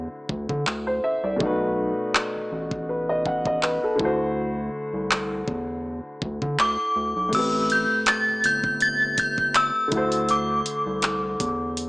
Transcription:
Already playing: D3 A3 E4 F#4 C5
0.29 D2, kick
0.49 D3, kick
0.67 D2, clap
0.87 C5
1.04 E5
1.24 C2 D5
1.36 B2 A3
1.40 B1 D#4 F#4, kick
1.45 B4
2.15 clap
2.35 A1
2.52 A1
2.71 kick
2.89 B4
3.09 D#5
3.26 F#5, kick
3.46 D#5, kick
3.63 B4, clap
3.84 A4
3.96 D3 A3, kick
4.00 D2 E4 F#4
4.05 C5
4.94 C2
5.11 clap
5.48 E2, kick
6.22 D2, kick
6.42 D3, kick
6.59 D2 D6, clap
6.96 D2
7.16 B1
7.29 A2 A3
7.33 A1 C4 G4 E6, kick, closed hi-hat, crash
7.38 B4
7.70 G6, closed hi-hat
8.06 A6, clap, closed hi-hat
8.27 G1
8.44 G1 G6, closed hi-hat
8.64 kick
8.80 A6, closed hi-hat
9.18 G6, kick, closed hi-hat
9.38 kick
9.54 E6, clap, closed hi-hat
9.88 D3 A3, closed hi-hat
9.92 D2 E4 F#4, kick
9.97 C5
10.12 closed hi-hat
10.29 D6, closed hi-hat
10.66 closed hi-hat
10.86 C2
11.02 clap, closed hi-hat
11.40 E2, kick, closed hi-hat
11.77 closed hi-hat

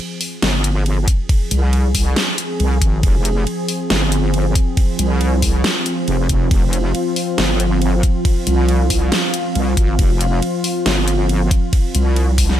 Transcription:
Already playing: F3 C4 G#4
0.21 open hi-hat
0.42 G1, snare, ride
0.64 closed hi-hat
0.86 ride
1.08 kick, closed hi-hat
1.29 kick, ride
1.51 C2, closed hi-hat
1.73 ride
1.95 kick, open hi-hat
2.16 snare, ride
2.38 closed hi-hat
2.60 C2, ride
2.82 G#1, kick, closed hi-hat
3.03 F1, kick, ride
3.25 closed hi-hat
3.47 ride
3.69 open hi-hat
3.90 G1, snare, ride
4.12 closed hi-hat
4.34 ride
4.55 kick, closed hi-hat
4.77 kick, ride
4.99 C2, closed hi-hat
5.21 ride
5.42 kick, open hi-hat
5.64 snare, ride
5.86 closed hi-hat
6.08 F1, ride
6.29 F1, kick, closed hi-hat
6.51 F1 F4, kick, ride
6.73 closed hi-hat
6.95 ride
7.16 open hi-hat
7.38 G1, snare, ride
7.60 closed hi-hat
7.82 ride
8.03 kick, closed hi-hat
8.25 kick, ride
8.47 C2, closed hi-hat
8.69 ride
8.90 kick, open hi-hat
9.12 snare, ride
9.34 closed hi-hat
9.55 C2, ride
9.77 G#1, kick, closed hi-hat
9.99 F1, kick, ride
10.21 closed hi-hat
10.42 ride
10.64 open hi-hat
10.86 G1, snare, ride
11.08 closed hi-hat
11.29 ride
11.51 kick, closed hi-hat
11.73 kick, ride
11.95 C2, closed hi-hat
12.16 ride
12.38 kick, open hi-hat
12.49 snare

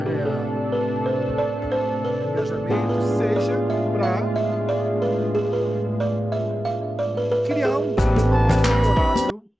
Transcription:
Already playing: A2 C3 A3 C4 D4 E4 G4
0.06 G4 A4
0.25 A4
0.72 B4
1.06 C5
1.38 D5
1.72 C5
2.05 B4
2.37 A4
2.69 A2 G#3 B3 D4 F4 G#4
2.89 B4
3.36 D5
3.70 E5
4.03 F5
4.36 E5
4.69 D5
5.02 B4
5.35 G#4
5.53 B4
6.00 D5
6.32 E5
6.65 F5
6.99 D5
7.17 B4
7.31 B4
7.51 E5
7.65 G#4
7.97 A1 C4 D4 G4 B4, kick, closed hi-hat, cabasa
8.16 A4, high conga, cabasa
8.32 A5
8.49 C4 D4 G4 B4, closed hi-hat, low conga, cabasa
8.63 B4 B5, clap, closed hi-hat, high conga, cabasa
8.84 cabasa
8.96 C4 D4 G4 C5 B5, kick
9.16 closed hi-hat, high bongo, high conga, cabasa

